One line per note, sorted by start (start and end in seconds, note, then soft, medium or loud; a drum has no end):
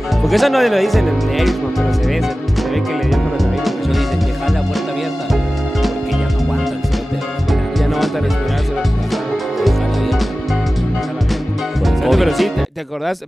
0.00 0.90 C#3 medium
0.00 0.62 A3 medium
0.00 0.92 A3 medium
0.00 0.63 C#4 medium
0.00 0.63 F#4 medium
0.00 3.08 F#4 medium
0.00 0.37 G#4 medium
0.00 3.08 G#4 medium
0.00 0.12 G#4 medium
0.00 0.12 A4 medium
0.00 0.12 C#5 medium
0.00 0.12 F#5 medium
0.12 0.34 A1 medium
0.12 0.29 A5 medium
0.12 kick medium
0.12 closed hi-hat medium
0.30 0.39 G#5 medium
0.30 closed hi-hat soft
0.38 0.57 C5 medium
0.38 0.57 F5 medium
0.38 0.90 F#5 medium
0.38 snare loud
0.38 clap medium
0.38 closed hi-hat medium
0.58 0.83 A4 medium
0.58 0.83 D#5 medium
0.66 closed hi-hat medium
0.84 1.11 G#4 medium
0.84 1.11 C#5 medium
0.84 closed hi-hat medium
0.93 1.30 G#1 medium
0.93 5.26 D#3 medium
0.93 2.54 C4 medium
0.93 3.10 C4 medium
0.93 2.54 D#4 medium
0.93 2.54 F#4 medium
0.93 2.55 A#4 medium
0.93 kick loud
0.93 closed hi-hat medium
1.21 closed hi-hat medium
1.39 1.48 G#4 medium
1.39 1.48 C5 medium
1.39 1.48 D#5 medium
1.39 1.49 F#5 medium
1.39 kick medium
1.39 closed hi-hat medium
1.47 snare loud
1.47 clap medium
1.47 closed hi-hat medium
1.67 muted fingered electric bass stroke soft
1.75 1.90 G#1 medium
1.75 1.93 G#4 medium
1.75 1.94 C5 medium
1.75 1.94 D#5 medium
1.75 1.94 F#5 medium
1.75 closed hi-hat medium
1.94 kick loud
1.94 closed hi-hat medium
2.03 2.25 A#1 loud
2.03 closed hi-hat medium
2.21 2.30 G#4 medium
2.21 2.30 C5 medium
2.21 2.31 D#5 medium
2.21 2.31 F#5 medium
2.30 closed hi-hat medium
2.48 2.56 G#1 medium
2.48 kick medium
2.48 closed hi-hat soft
2.57 3.12 C4 medium
2.57 3.12 D#4 medium
2.57 3.11 F#4 medium
2.57 2.66 B4 soft
2.57 snare loud
2.57 clap medium
2.57 closed hi-hat medium
2.65 3.16 C5 medium
2.76 2.83 G#2 loud
2.85 3.02 G#4 medium
2.85 3.02 C5 medium
2.85 3.03 D#5 medium
2.85 3.03 F#5 medium
2.85 closed hi-hat medium
3.03 3.10 C#2 medium
3.03 closed hi-hat soft
3.11 3.26 D#2 loud
3.11 5.28 F#3 medium
3.11 4.72 C#4 medium
3.11 5.28 C#4 medium
3.11 4.72 F4 medium
3.11 4.73 F#4 medium
3.11 4.73 A#4 medium
3.11 7.44 F5 medium
3.11 kick loud
3.11 closed hi-hat medium
3.39 3.54 F#2 medium
3.39 kick medium
3.39 closed hi-hat medium
3.57 3.66 F#4 medium
3.57 3.66 C#5 medium
3.57 3.67 D#5 medium
3.57 3.67 F5 medium
3.57 closed hi-hat medium
3.66 snare loud
3.66 clap medium
3.66 closed hi-hat medium
3.85 3.92 D#2 medium
3.93 4.12 F#4 medium
3.93 4.12 C#5 medium
3.93 4.12 D#5 medium
3.93 4.12 F5 medium
3.93 kick medium
3.93 snare medium
3.93 open hi-hat medium
4.12 4.19 F2 medium
4.12 closed hi-hat medium
4.21 kick loud
4.21 snare medium
4.21 closed hi-hat medium
4.39 4.48 F#4 medium
4.39 4.49 C#5 medium
4.39 4.49 D#5 medium
4.39 4.49 F5 medium
4.48 4.70 F#2 medium
4.48 kick medium
4.48 closed hi-hat medium
4.66 closed hi-hat soft
4.75 5.30 C#4 medium
4.75 5.30 F4 soft
4.75 5.30 F#4 soft
4.75 5.31 C#5 medium
4.75 snare loud
4.75 clap medium
4.75 closed hi-hat medium
5.03 open hi-hat medium
5.21 closed hi-hat medium
5.30 5.66 C#2 loud
5.30 9.63 C#3 medium
5.30 7.46 C4 medium
5.30 7.44 C4 medium
5.30 7.45 D#4 medium
5.30 7.45 F4 medium
5.30 11.81 G#4 medium
5.30 7.45 G#4 medium
5.30 kick loud
5.30 closed hi-hat medium
5.57 closed hi-hat medium
5.75 5.84 G#4 medium
5.75 5.85 C5 medium
5.75 5.85 C#5 medium
5.75 5.85 F5 medium
5.75 kick medium
5.75 closed hi-hat medium
5.84 snare loud
5.84 clap medium
5.84 closed hi-hat medium
6.03 muted fingered electric bass stroke soft
6.11 6.26 C#2 loud
6.11 6.29 G#4 medium
6.11 6.29 C5 medium
6.11 6.30 C#5 medium
6.11 6.30 F5 medium
6.11 closed hi-hat medium
6.30 kick loud
6.30 closed hi-hat medium
6.39 6.61 D#2 loud
6.39 closed hi-hat medium
6.57 6.66 G#4 medium
6.57 6.66 C5 medium
6.57 6.66 C#5 medium
6.57 6.67 F5 medium
6.66 closed hi-hat medium
6.84 6.92 C#2 medium
6.84 kick medium
6.84 closed hi-hat soft
6.93 snare loud
6.93 clap medium
6.93 closed hi-hat medium
7.12 7.19 C#3 loud
7.21 7.39 G#4 medium
7.21 7.39 C5 medium
7.21 7.39 C#5 medium
7.21 7.39 F5 medium
7.21 closed hi-hat medium
7.39 7.46 F1 medium
7.39 closed hi-hat medium
7.48 7.63 F#1 loud
7.48 9.62 A3 medium
7.48 9.64 A3 medium
7.48 9.63 C#4 medium
7.48 11.81 F#4 medium
7.48 9.09 F#4 medium
7.48 9.10 G#4 medium
7.48 kick loud
7.48 closed hi-hat medium
7.48 tambourine medium
7.76 7.90 A1 medium
7.76 kick medium
7.76 closed hi-hat medium
7.76 tambourine medium
7.94 8.03 G#4 medium
7.94 8.03 A4 medium
7.94 8.03 C#5 medium
7.94 8.03 F#5 medium
7.94 closed hi-hat medium
8.02 snare loud
8.02 clap medium
8.02 closed hi-hat medium
8.02 tambourine medium
8.20 8.28 F#1 medium
8.30 8.48 G#4 medium
8.30 8.48 A4 medium
8.30 8.48 C#5 medium
8.30 8.48 F#5 medium
8.30 kick medium
8.30 closed hi-hat medium
8.48 8.55 G#1 medium
8.48 closed hi-hat medium
8.58 kick medium
8.58 closed hi-hat medium
8.58 tambourine medium
8.75 8.85 G#4 medium
8.75 8.85 A4 medium
8.75 8.85 C#5 medium
8.75 8.85 F#5 medium
8.85 9.06 A1 medium
8.85 kick medium
8.85 closed hi-hat medium
8.85 tambourine medium
9.03 closed hi-hat soft
9.11 9.30 D#4 medium
9.11 9.29 A4 medium
9.11 snare loud
9.11 clap medium
9.11 closed hi-hat medium
9.11 tambourine medium
9.31 9.40 D#4 medium
9.31 9.39 G#4 medium
9.39 9.57 F#4 medium
9.39 9.57 C5 medium
9.39 closed hi-hat medium
9.39 tambourine medium
9.57 9.84 G#4 medium
9.57 9.83 C#5 medium
9.57 closed hi-hat soft
9.66 10.03 G#1 loud
9.66 12.65 D#3 medium
9.66 11.80 C4 medium
9.66 11.83 C4 medium
9.66 11.81 D#4 medium
9.66 11.81 F#4 medium
9.66 11.81 A#4 medium
9.66 kick loud
9.66 closed hi-hat medium
9.66 tambourine medium
9.94 closed hi-hat medium
9.94 tambourine medium
10.12 10.21 G#4 medium
10.12 10.21 C5 medium
10.12 10.21 D#5 medium
10.12 10.21 F#5 medium
10.12 kick loud
10.12 closed hi-hat medium
10.21 snare loud
10.21 clap medium
10.21 closed hi-hat medium
10.21 tambourine loud
10.39 muted fingered electric bass stroke soft
10.48 10.63 G#1 medium
10.48 10.66 G#4 medium
10.48 10.66 C5 medium
10.48 10.66 D#5 medium
10.48 10.67 F#5 medium
10.48 closed hi-hat medium
10.66 kick loud
10.66 closed hi-hat medium
10.76 10.97 A#1 loud
10.76 closed hi-hat medium
10.76 tambourine medium
10.94 11.03 G#4 medium
10.94 11.03 C5 medium
10.94 11.03 D#5 medium
10.94 11.03 F#5 medium
11.03 closed hi-hat medium
11.03 tambourine medium
11.21 11.28 G#1 medium
11.21 kick medium
11.21 closed hi-hat soft
11.30 snare loud
11.30 clap medium
11.30 closed hi-hat medium
11.30 tambourine medium
11.48 11.55 G#2 medium
11.58 11.75 G#4 medium
11.58 11.75 C5 medium
11.58 11.76 D#5 medium
11.58 11.76 F#5 medium
11.58 closed hi-hat medium
11.58 tambourine medium
11.75 11.83 C#2 loud
11.75 closed hi-hat medium
11.84 11.99 D#2 loud
11.84 12.65 F#3 medium
11.84 12.65 C#4 medium
11.84 12.38 F4 medium
11.84 12.39 F#4 medium
11.84 12.39 A#4 medium
11.84 12.65 F5 medium
11.84 kick loud
11.84 closed hi-hat medium
11.84 tambourine medium
12.12 12.26 F2 medium
12.12 kick medium
12.12 closed hi-hat medium
12.12 tambourine medium
12.30 12.39 F#4 medium
12.30 12.39 C#5 medium
12.30 12.40 D#5 medium
12.30 12.40 F5 medium
12.30 closed hi-hat medium
12.38 12.57 A#4 medium
12.38 12.56 D#5 medium
12.38 snare loud
12.38 clap medium
12.38 closed hi-hat medium
12.38 tambourine medium
12.57 12.64 C#2 loud
12.57 12.65 G#4 medium
12.57 12.65 C#5 medium